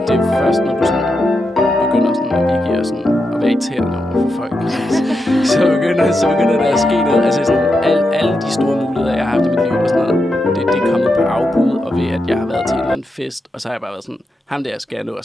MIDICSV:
0, 0, Header, 1, 2, 480
1, 0, Start_track
1, 0, Key_signature, -1, "minor"
1, 0, Tempo, 369914
1, 97, Time_signature, 4, 2, 24, 8
1, 16805, End_track
2, 0, Start_track
2, 0, Title_t, "Honky-tonk piano"
2, 0, Program_c, 0, 3
2, 94, Note_on_c, 0, 41, 67
2, 97, Note_on_c, 0, 57, 71
2, 111, Note_on_c, 0, 76, 87
2, 125, Note_on_c, 0, 69, 68
2, 134, Note_on_c, 0, 67, 67
2, 417, Note_off_c, 0, 76, 0
2, 420, Note_on_c, 0, 79, 102
2, 445, Note_on_c, 0, 72, 71
2, 450, Note_on_c, 0, 76, 74
2, 509, Note_off_c, 0, 41, 0
2, 511, Note_off_c, 0, 57, 0
2, 563, Note_on_c, 0, 55, 57
2, 577, Note_on_c, 0, 57, 50
2, 577, Note_on_c, 0, 64, 49
2, 586, Note_on_c, 0, 65, 60
2, 891, Note_off_c, 0, 55, 0
2, 898, Note_off_c, 0, 57, 0
2, 898, Note_off_c, 0, 64, 0
2, 903, Note_off_c, 0, 65, 0
2, 1020, Note_off_c, 0, 69, 0
2, 1024, Note_off_c, 0, 67, 0
2, 1047, Note_on_c, 0, 52, 73
2, 1056, Note_on_c, 0, 36, 79
2, 1070, Note_on_c, 0, 81, 96
2, 1071, Note_off_c, 0, 72, 0
2, 1072, Note_off_c, 0, 76, 0
2, 1087, Note_off_c, 0, 79, 0
2, 1090, Note_on_c, 0, 72, 69
2, 1092, Note_on_c, 0, 76, 75
2, 1466, Note_off_c, 0, 52, 0
2, 1470, Note_off_c, 0, 36, 0
2, 1532, Note_on_c, 0, 55, 56
2, 1537, Note_on_c, 0, 57, 47
2, 1541, Note_on_c, 0, 65, 61
2, 1542, Note_on_c, 0, 64, 50
2, 1796, Note_off_c, 0, 81, 0
2, 1856, Note_off_c, 0, 55, 0
2, 1858, Note_off_c, 0, 57, 0
2, 1861, Note_off_c, 0, 64, 0
2, 1861, Note_off_c, 0, 65, 0
2, 1982, Note_off_c, 0, 72, 0
2, 1983, Note_off_c, 0, 76, 0
2, 2027, Note_on_c, 0, 82, 104
2, 2029, Note_on_c, 0, 36, 68
2, 2037, Note_on_c, 0, 48, 66
2, 2051, Note_on_c, 0, 74, 74
2, 2054, Note_on_c, 0, 75, 76
2, 2437, Note_off_c, 0, 36, 0
2, 2442, Note_off_c, 0, 48, 0
2, 2498, Note_on_c, 0, 58, 52
2, 2500, Note_on_c, 0, 60, 47
2, 2502, Note_on_c, 0, 63, 49
2, 2503, Note_on_c, 0, 62, 49
2, 2512, Note_on_c, 0, 65, 58
2, 2819, Note_off_c, 0, 58, 0
2, 2820, Note_off_c, 0, 60, 0
2, 2821, Note_off_c, 0, 63, 0
2, 2822, Note_off_c, 0, 62, 0
2, 2826, Note_off_c, 0, 65, 0
2, 2943, Note_off_c, 0, 74, 0
2, 2944, Note_off_c, 0, 75, 0
2, 2991, Note_on_c, 0, 79, 84
2, 2993, Note_on_c, 0, 41, 68
2, 3012, Note_off_c, 0, 82, 0
2, 3019, Note_on_c, 0, 75, 60
2, 3021, Note_on_c, 0, 72, 65
2, 3400, Note_off_c, 0, 41, 0
2, 3477, Note_on_c, 0, 57, 51
2, 3481, Note_on_c, 0, 63, 48
2, 3484, Note_on_c, 0, 65, 48
2, 3485, Note_on_c, 0, 67, 56
2, 3716, Note_off_c, 0, 79, 0
2, 3789, Note_off_c, 0, 57, 0
2, 3791, Note_off_c, 0, 63, 0
2, 3792, Note_off_c, 0, 65, 0
2, 3793, Note_off_c, 0, 67, 0
2, 3907, Note_off_c, 0, 75, 0
2, 3908, Note_off_c, 0, 72, 0
2, 3956, Note_on_c, 0, 50, 64
2, 3960, Note_on_c, 0, 34, 66
2, 4362, Note_off_c, 0, 50, 0
2, 4364, Note_off_c, 0, 34, 0
2, 4436, Note_on_c, 0, 58, 47
2, 4440, Note_on_c, 0, 60, 47
2, 4442, Note_on_c, 0, 62, 43
2, 4448, Note_on_c, 0, 67, 54
2, 4748, Note_off_c, 0, 58, 0
2, 4751, Note_off_c, 0, 60, 0
2, 4752, Note_off_c, 0, 62, 0
2, 4755, Note_off_c, 0, 67, 0
2, 4910, Note_on_c, 0, 29, 78
2, 5319, Note_off_c, 0, 29, 0
2, 5365, Note_on_c, 0, 58, 54
2, 5371, Note_on_c, 0, 62, 48
2, 5372, Note_on_c, 0, 60, 45
2, 5379, Note_on_c, 0, 67, 60
2, 5693, Note_off_c, 0, 58, 0
2, 5696, Note_off_c, 0, 62, 0
2, 5697, Note_off_c, 0, 60, 0
2, 5700, Note_off_c, 0, 67, 0
2, 5857, Note_on_c, 0, 33, 70
2, 6272, Note_off_c, 0, 33, 0
2, 6351, Note_on_c, 0, 57, 52
2, 6351, Note_on_c, 0, 60, 50
2, 6353, Note_on_c, 0, 67, 58
2, 6666, Note_off_c, 0, 57, 0
2, 6666, Note_off_c, 0, 60, 0
2, 6668, Note_off_c, 0, 67, 0
2, 6833, Note_on_c, 0, 60, 75
2, 6834, Note_on_c, 0, 44, 69
2, 7121, Note_on_c, 0, 74, 85
2, 7143, Note_on_c, 0, 66, 67
2, 7240, Note_off_c, 0, 60, 0
2, 7241, Note_off_c, 0, 44, 0
2, 7294, Note_off_c, 0, 66, 0
2, 7310, Note_on_c, 0, 56, 54
2, 7311, Note_on_c, 0, 60, 47
2, 7313, Note_on_c, 0, 66, 54
2, 7318, Note_on_c, 0, 62, 52
2, 7626, Note_off_c, 0, 56, 0
2, 7626, Note_off_c, 0, 60, 0
2, 7628, Note_off_c, 0, 66, 0
2, 7630, Note_off_c, 0, 62, 0
2, 7773, Note_on_c, 0, 76, 91
2, 7796, Note_on_c, 0, 43, 67
2, 7798, Note_on_c, 0, 70, 67
2, 7799, Note_off_c, 0, 74, 0
2, 7805, Note_on_c, 0, 69, 66
2, 8083, Note_on_c, 0, 79, 103
2, 8089, Note_off_c, 0, 76, 0
2, 8098, Note_off_c, 0, 70, 0
2, 8113, Note_on_c, 0, 74, 68
2, 8117, Note_on_c, 0, 70, 78
2, 8202, Note_off_c, 0, 43, 0
2, 8264, Note_on_c, 0, 55, 54
2, 8273, Note_on_c, 0, 58, 47
2, 8275, Note_on_c, 0, 57, 45
2, 8276, Note_on_c, 0, 65, 57
2, 8552, Note_on_c, 0, 77, 86
2, 8578, Note_off_c, 0, 79, 0
2, 8583, Note_off_c, 0, 55, 0
2, 8588, Note_off_c, 0, 57, 0
2, 8588, Note_off_c, 0, 58, 0
2, 8589, Note_off_c, 0, 65, 0
2, 8701, Note_off_c, 0, 69, 0
2, 8730, Note_on_c, 0, 82, 101
2, 8732, Note_off_c, 0, 77, 0
2, 8736, Note_off_c, 0, 74, 0
2, 8738, Note_on_c, 0, 38, 74
2, 8751, Note_on_c, 0, 77, 69
2, 8755, Note_on_c, 0, 74, 67
2, 9008, Note_off_c, 0, 70, 0
2, 9152, Note_off_c, 0, 38, 0
2, 9210, Note_on_c, 0, 55, 54
2, 9210, Note_on_c, 0, 79, 102
2, 9214, Note_on_c, 0, 57, 46
2, 9220, Note_off_c, 0, 74, 0
2, 9222, Note_on_c, 0, 65, 54
2, 9224, Note_on_c, 0, 58, 49
2, 9230, Note_off_c, 0, 82, 0
2, 9237, Note_on_c, 0, 70, 77
2, 9240, Note_on_c, 0, 74, 75
2, 9536, Note_off_c, 0, 55, 0
2, 9538, Note_off_c, 0, 57, 0
2, 9542, Note_off_c, 0, 65, 0
2, 9543, Note_off_c, 0, 58, 0
2, 9654, Note_off_c, 0, 77, 0
2, 9661, Note_off_c, 0, 79, 0
2, 9675, Note_off_c, 0, 70, 0
2, 9677, Note_off_c, 0, 74, 0
2, 9691, Note_on_c, 0, 40, 71
2, 9694, Note_on_c, 0, 52, 70
2, 9707, Note_on_c, 0, 74, 87
2, 9725, Note_on_c, 0, 70, 65
2, 9728, Note_on_c, 0, 67, 68
2, 10016, Note_off_c, 0, 74, 0
2, 10023, Note_on_c, 0, 76, 87
2, 10109, Note_off_c, 0, 40, 0
2, 10110, Note_off_c, 0, 52, 0
2, 10178, Note_off_c, 0, 76, 0
2, 10179, Note_on_c, 0, 55, 54
2, 10184, Note_off_c, 0, 67, 0
2, 10188, Note_on_c, 0, 62, 49
2, 10191, Note_on_c, 0, 64, 59
2, 10192, Note_off_c, 0, 70, 0
2, 10193, Note_on_c, 0, 74, 81
2, 10204, Note_on_c, 0, 67, 59
2, 10211, Note_on_c, 0, 70, 57
2, 10500, Note_off_c, 0, 55, 0
2, 10505, Note_off_c, 0, 62, 0
2, 10506, Note_off_c, 0, 64, 0
2, 10633, Note_off_c, 0, 74, 0
2, 10639, Note_off_c, 0, 67, 0
2, 10643, Note_off_c, 0, 70, 0
2, 10655, Note_on_c, 0, 33, 72
2, 10687, Note_on_c, 0, 73, 72
2, 10696, Note_on_c, 0, 64, 52
2, 10698, Note_on_c, 0, 67, 52
2, 11071, Note_off_c, 0, 33, 0
2, 11120, Note_off_c, 0, 67, 0
2, 11123, Note_on_c, 0, 57, 56
2, 11129, Note_on_c, 0, 61, 46
2, 11140, Note_on_c, 0, 67, 58
2, 11405, Note_off_c, 0, 73, 0
2, 11453, Note_off_c, 0, 57, 0
2, 11456, Note_off_c, 0, 61, 0
2, 11461, Note_off_c, 0, 67, 0
2, 11586, Note_off_c, 0, 64, 0
2, 11620, Note_on_c, 0, 38, 69
2, 12033, Note_off_c, 0, 38, 0
2, 12098, Note_on_c, 0, 62, 45
2, 12100, Note_on_c, 0, 53, 49
2, 12103, Note_on_c, 0, 64, 55
2, 12105, Note_on_c, 0, 60, 48
2, 12159, Note_on_c, 0, 74, 69
2, 12420, Note_off_c, 0, 62, 0
2, 12421, Note_off_c, 0, 53, 0
2, 12422, Note_on_c, 0, 71, 76
2, 12423, Note_off_c, 0, 60, 0
2, 12423, Note_off_c, 0, 64, 0
2, 12425, Note_off_c, 0, 74, 0
2, 12585, Note_off_c, 0, 71, 0
2, 12592, Note_on_c, 0, 33, 74
2, 12625, Note_on_c, 0, 72, 84
2, 12897, Note_off_c, 0, 72, 0
2, 12900, Note_on_c, 0, 64, 64
2, 13000, Note_off_c, 0, 33, 0
2, 13053, Note_off_c, 0, 64, 0
2, 13063, Note_on_c, 0, 53, 49
2, 13068, Note_on_c, 0, 60, 49
2, 13070, Note_on_c, 0, 62, 48
2, 13073, Note_on_c, 0, 64, 57
2, 13101, Note_on_c, 0, 69, 81
2, 13376, Note_off_c, 0, 69, 0
2, 13383, Note_off_c, 0, 53, 0
2, 13385, Note_off_c, 0, 60, 0
2, 13386, Note_off_c, 0, 62, 0
2, 13388, Note_off_c, 0, 64, 0
2, 13389, Note_on_c, 0, 72, 89
2, 13548, Note_off_c, 0, 72, 0
2, 13548, Note_on_c, 0, 43, 66
2, 13574, Note_on_c, 0, 70, 78
2, 13852, Note_off_c, 0, 70, 0
2, 13859, Note_on_c, 0, 71, 92
2, 13958, Note_off_c, 0, 43, 0
2, 14023, Note_off_c, 0, 71, 0
2, 14026, Note_on_c, 0, 55, 47
2, 14032, Note_on_c, 0, 58, 49
2, 14038, Note_on_c, 0, 65, 58
2, 14045, Note_on_c, 0, 72, 77
2, 14328, Note_off_c, 0, 72, 0
2, 14344, Note_off_c, 0, 55, 0
2, 14348, Note_off_c, 0, 58, 0
2, 14351, Note_off_c, 0, 65, 0
2, 14351, Note_on_c, 0, 74, 85
2, 14497, Note_on_c, 0, 52, 76
2, 14504, Note_on_c, 0, 36, 69
2, 14509, Note_off_c, 0, 74, 0
2, 14546, Note_on_c, 0, 76, 72
2, 14913, Note_off_c, 0, 52, 0
2, 14916, Note_off_c, 0, 36, 0
2, 14979, Note_on_c, 0, 57, 52
2, 14981, Note_on_c, 0, 58, 48
2, 14983, Note_on_c, 0, 60, 48
2, 14986, Note_on_c, 0, 62, 48
2, 14986, Note_on_c, 0, 64, 54
2, 15255, Note_off_c, 0, 76, 0
2, 15301, Note_off_c, 0, 57, 0
2, 15302, Note_off_c, 0, 58, 0
2, 15303, Note_off_c, 0, 60, 0
2, 15304, Note_off_c, 0, 62, 0
2, 15305, Note_off_c, 0, 64, 0
2, 15454, Note_on_c, 0, 41, 66
2, 15871, Note_off_c, 0, 41, 0
2, 15933, Note_on_c, 0, 57, 52
2, 15939, Note_on_c, 0, 65, 43
2, 15942, Note_on_c, 0, 64, 47
2, 15949, Note_on_c, 0, 67, 57
2, 16258, Note_off_c, 0, 57, 0
2, 16261, Note_off_c, 0, 65, 0
2, 16263, Note_off_c, 0, 64, 0
2, 16266, Note_off_c, 0, 67, 0
2, 16272, Note_on_c, 0, 77, 90
2, 16415, Note_on_c, 0, 36, 74
2, 16430, Note_off_c, 0, 77, 0
2, 16457, Note_on_c, 0, 76, 79
2, 16734, Note_off_c, 0, 76, 0
2, 16738, Note_on_c, 0, 72, 89
2, 16805, Note_off_c, 0, 36, 0
2, 16805, Note_off_c, 0, 72, 0
2, 16805, End_track
0, 0, End_of_file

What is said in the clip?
Og det er først, når du sådan begynder sådan at virkelig at, sådan, at være irriterende over for folk, så, begynder, så begynder der at ske noget. Altså sådan, al, alle de store muligheder, jeg har haft i mit liv og sådan noget, det, det er kommet på afbud, og ved at jeg har været til en eller anden fest, og så har jeg bare været sådan, ham der skal jeg nå at